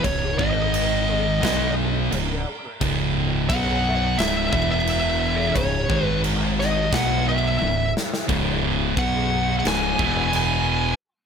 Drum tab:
CC |x---x---x---x---|x---x---x---x---|x---x---x-------|x---x---x---x---|
SD |--------o-------|--------o-------|------o-o-----oo|--------o-------|
T1 |----------------|----------------|------------o---|----------------|
BD |o-o-----o-------|o---o-----o-----|o-o-----o-------|o---o-----o-----|